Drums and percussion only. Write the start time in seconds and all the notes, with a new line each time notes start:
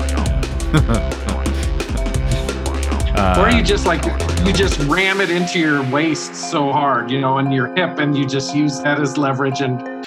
0.00 snare
0.09 closed hi-hat
0.17 snare
0.26 kick, closed hi-hat
0.43 snare, closed hi-hat
0.52 kick, closed hi-hat
0.60 snare, closed hi-hat
0.77 kick, closed hi-hat
0.94 closed hi-hat
1.12 snare, closed hi-hat
1.20 closed hi-hat
1.29 snare, closed hi-hat
1.46 snare, closed hi-hat
1.54 closed hi-hat
1.63 kick, closed hi-hat
1.80 snare, closed hi-hat
1.89 kick, snare
1.97 closed hi-hat
2.06 snare
2.14 kick, closed hi-hat
2.32 closed hi-hat, open hi-hat
2.49 snare, closed hi-hat
2.66 closed hi-hat
2.74 snare
2.83 closed hi-hat
2.92 snare
3.00 kick, closed hi-hat
3.17 snare, closed hi-hat
3.26 kick, closed hi-hat
3.34 snare, closed hi-hat
3.52 kick, closed hi-hat
3.69 closed hi-hat
3.86 snare, closed hi-hat
3.94 closed hi-hat
4.03 snare, closed hi-hat
4.20 snare, closed hi-hat
4.29 snare, closed hi-hat
4.37 kick, snare, closed hi-hat
4.46 snare, closed hi-hat
4.54 snare, closed hi-hat
4.63 kick, snare, closed hi-hat
4.72 snare, closed hi-hat
4.80 snare, closed hi-hat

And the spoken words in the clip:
Yeah. or Uh, you just like you just ram it into your waist so hard you know and your hip and you just use that as leverage and